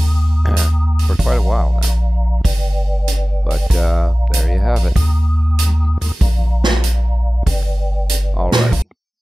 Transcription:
0.00 1.15 D#2 medium
0.57 closed hi-hat soft
0.99 open hi-hat soft
1.19 2.41 A#1 medium
1.19 kick soft
1.19 open hi-hat soft
1.82 closed hi-hat soft
2.45 3.67 G1 medium
2.45 kick soft
2.45 open hi-hat soft
3.08 closed hi-hat soft
3.51 open hi-hat soft
3.70 4.92 A#1 medium
3.70 kick soft
3.70 open hi-hat soft
4.34 closed hi-hat soft
4.76 open hi-hat soft
4.96 5.98 D#2 medium
4.96 kick soft
4.96 open hi-hat soft
5.59 closed hi-hat soft
6.02 6.12 D#2 soft
6.02 open hi-hat soft
6.21 7.43 A#1 medium
6.21 kick soft
6.21 open hi-hat soft
6.64 snare soft
6.84 closed hi-hat soft
7.47 8.49 G1 medium
7.47 kick soft
7.47 open hi-hat soft
8.09 closed hi-hat medium
8.52 8.72 A#2 medium
8.52 snare soft
8.52 open hi-hat soft
8.72 8.82 A#1 medium
8.72 kick soft
8.72 open hi-hat soft

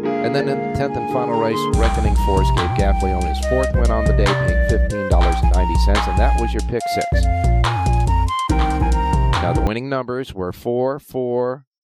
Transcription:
0.00 0.03 D3 loud
0.00 1.70 D3 medium
0.00 0.28 D3 loud
0.00 1.70 G#3 medium
0.00 0.04 A#3 medium
0.00 1.70 F4 medium
0.00 0.05 G#4 loud
0.00 1.70 A#4 medium
0.04 0.29 A#3 medium
0.04 0.29 G#4 loud
0.04 0.34 F5 loud
0.35 0.92 D3 medium
0.35 0.93 A#3 medium
0.35 0.93 G#4 medium
0.35 0.46 D5 medium
0.46 0.86 F5 medium
0.89 1.29 G#5 medium
1.09 1.42 D3 medium
1.09 1.42 A#3 medium
1.09 1.43 G#4 medium
1.31 1.50 A#5 medium
1.51 1.68 D3 medium
1.51 1.69 A#3 medium
1.51 1.69 G#4 medium
1.51 1.71 C6 medium
1.73 2.04 C2 loud
1.73 2.03 G5 loud
1.73 kick loud
1.73 closed hi-hat medium
1.73 crash medium
1.73 impact medium
1.84 clap medium
1.94 closed hi-hat medium
2.05 2.36 C2 loud
2.05 2.15 G#5 medium
2.05 kick loud
2.15 2.55 A#5 medium
2.15 closed hi-hat medium
2.37 2.59 C3 loud
2.37 kick loud
2.37 closed hi-hat medium
2.58 2.70 D#2 loud
2.58 3.39 G5 medium
2.58 clap loud
2.58 closed hi-hat medium
2.69 2.79 C3 loud
2.79 3.70 C2 loud
2.79 kick medium
2.79 closed hi-hat medium
3.00 closed hi-hat medium
3.21 closed hi-hat medium
3.42 3.72 D#5 loud
3.42 closed hi-hat medium
3.63 closed hi-hat medium
3.74 4.05 C2 loud
3.74 3.83 C5 medium
3.74 kick loud
3.85 4.25 D#5 medium
3.85 closed hi-hat medium
4.06 4.46 C3 loud
4.06 kick loud
4.06 closed hi-hat medium
4.27 4.87 D5 medium
4.27 clap loud
4.27 closed hi-hat medium
4.48 4.68 C2 loud
4.48 kick medium
4.48 closed hi-hat medium
4.69 4.90 C2 loud
4.69 kick medium
4.69 closed hi-hat medium
4.90 5.09 C5 medium
4.90 closed hi-hat medium
5.12 5.42 A#1 loud
5.12 5.41 G5 loud
5.12 kick loud
5.12 closed hi-hat medium
5.22 clap medium
5.32 closed hi-hat medium
5.43 5.74 A#1 loud
5.43 5.53 G#5 medium
5.43 kick loud
5.54 5.94 A#5 medium
5.54 closed hi-hat medium
5.75 6.15 A#1 loud
5.75 kick loud
5.75 closed hi-hat medium
5.96 6.49 G#5 loud
5.96 clap loud
5.96 closed hi-hat medium
6.17 6.68 A#1 loud
6.17 kick medium
6.17 closed hi-hat medium
6.38 closed hi-hat medium
6.59 closed hi-hat medium
6.80 7.10 F5 loud
6.80 closed hi-hat medium
7.01 closed hi-hat medium
7.12 7.43 F2 loud
7.12 7.22 D5 medium
7.12 kick medium
7.22 7.62 F5 medium
7.22 closed hi-hat medium
7.44 7.77 A#2 loud
7.44 kick loud
7.44 closed hi-hat medium
7.65 8.05 G#5 medium
7.65 clap loud
7.65 closed hi-hat medium
7.76 7.86 F2 loud
7.86 8.06 A#2 loud
7.86 kick medium
7.86 closed hi-hat medium
7.93 closed hi-hat medium
8.00 closed hi-hat soft
8.07 8.28 F2 loud
8.07 8.26 A#5 medium
8.07 kick medium
8.07 closed hi-hat medium
8.28 8.47 C6 medium
8.28 closed hi-hat soft
8.28 open hi-hat medium
8.39 closed hi-hat medium
8.49 8.80 C2 loud
8.49 8.74 D#3 medium
8.49 8.74 C4 medium
8.49 8.75 A#4 loud
8.49 8.79 G5 loud
8.49 kick loud
8.49 closed hi-hat medium
8.60 clap medium
8.70 closed hi-hat medium
8.80 9.12 C2 loud
8.80 9.37 D#3 medium
8.80 9.38 C4 medium
8.80 9.38 A#4 medium
8.80 8.90 G#5 medium
8.80 kick loud
8.92 9.32 A#5 medium
8.92 closed hi-hat medium
9.13 9.36 C3 loud
9.13 kick loud
9.13 closed hi-hat medium
9.34 9.46 D#2 loud
9.34 9.67 G5 medium
9.34 clap loud
9.34 closed hi-hat medium
9.45 9.55 C3 loud
9.54 9.67 C2 loud
9.54 9.67 D#3 medium
9.54 9.67 C4 medium
9.54 9.67 A#4 medium
9.54 kick medium
9.54 closed hi-hat medium

